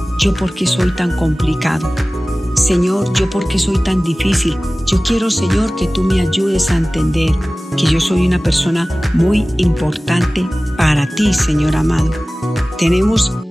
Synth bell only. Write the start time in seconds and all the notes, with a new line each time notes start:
Already playing: D#6
0.80 F#6
1.10 F#6
1.39 D#6
1.83 C#6
2.27 D#6
2.57 C#6
3.16 B5
3.75 D#6
4.63 D#6
4.92 C#6
5.51 C#6
6.10 F#6
6.98 D#6
7.28 C#6
7.86 C#6
8.45 F#6
10.22 D#6
10.52 F#6
10.81 G#6
11.20 F#6
11.40 D#6
11.70 D#6
11.99 C#6
12.28 B5
12.43 C#6
12.57 D#6
12.87 E6
13.01 C#6
13.16 D#6